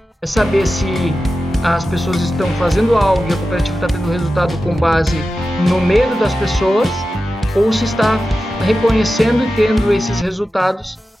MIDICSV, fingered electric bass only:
0, 0, Header, 1, 2, 480
1, 0, Start_track
1, 0, Key_signature, -2, "minor"
1, 0, Tempo, 587659
1, 304, Time_signature, 4, 2, 24, 8
1, 8345, End_track
2, 0, Start_track
2, 0, Title_t, "Fingered electric bass"
2, 0, Program_c, 0, 33
2, 308, Note_on_c, 0, 29, 69
2, 495, Note_off_c, 0, 29, 0
2, 543, Note_on_c, 0, 29, 57
2, 733, Note_off_c, 0, 29, 0
2, 792, Note_on_c, 0, 29, 67
2, 978, Note_off_c, 0, 29, 0
2, 1020, Note_on_c, 0, 29, 64
2, 1211, Note_off_c, 0, 29, 0
2, 1265, Note_on_c, 0, 29, 65
2, 1454, Note_off_c, 0, 29, 0
2, 1520, Note_on_c, 0, 29, 69
2, 1703, Note_off_c, 0, 29, 0
2, 1759, Note_on_c, 0, 29, 74
2, 1942, Note_off_c, 0, 29, 0
2, 1995, Note_on_c, 0, 31, 61
2, 2180, Note_off_c, 0, 31, 0
2, 2221, Note_on_c, 0, 31, 81
2, 2411, Note_off_c, 0, 31, 0
2, 2461, Note_on_c, 0, 31, 61
2, 2651, Note_off_c, 0, 31, 0
2, 2716, Note_on_c, 0, 31, 78
2, 2900, Note_off_c, 0, 31, 0
2, 2942, Note_on_c, 0, 31, 63
2, 3132, Note_off_c, 0, 31, 0
2, 3188, Note_on_c, 0, 31, 74
2, 3375, Note_off_c, 0, 31, 0
2, 3439, Note_on_c, 0, 38, 76
2, 3622, Note_off_c, 0, 38, 0
2, 3682, Note_on_c, 0, 31, 69
2, 3864, Note_off_c, 0, 31, 0
2, 3917, Note_on_c, 0, 28, 72
2, 4101, Note_off_c, 0, 28, 0
2, 4148, Note_on_c, 0, 29, 75
2, 4295, Note_off_c, 0, 29, 0
2, 4387, Note_on_c, 0, 29, 62
2, 4535, Note_off_c, 0, 29, 0
2, 4621, Note_on_c, 0, 29, 78
2, 4919, Note_off_c, 0, 29, 0
2, 5103, Note_on_c, 0, 36, 72
2, 5401, Note_off_c, 0, 36, 0
2, 5587, Note_on_c, 0, 29, 72
2, 5735, Note_off_c, 0, 29, 0
2, 5837, Note_on_c, 0, 31, 76
2, 5981, Note_off_c, 0, 31, 0
2, 6069, Note_on_c, 0, 31, 75
2, 6216, Note_off_c, 0, 31, 0
2, 6317, Note_on_c, 0, 31, 57
2, 6462, Note_off_c, 0, 31, 0
2, 6559, Note_on_c, 0, 31, 72
2, 6852, Note_off_c, 0, 31, 0
2, 7024, Note_on_c, 0, 31, 71
2, 7173, Note_off_c, 0, 31, 0
2, 7265, Note_on_c, 0, 31, 80
2, 7414, Note_off_c, 0, 31, 0
2, 7512, Note_on_c, 0, 38, 74
2, 7659, Note_off_c, 0, 38, 0
2, 7736, Note_on_c, 0, 31, 69
2, 7888, Note_off_c, 0, 31, 0
2, 7987, Note_on_c, 0, 34, 83
2, 8135, Note_off_c, 0, 34, 0
2, 8237, Note_on_c, 0, 34, 71
2, 8345, Note_off_c, 0, 34, 0
2, 8345, End_track
0, 0, End_of_file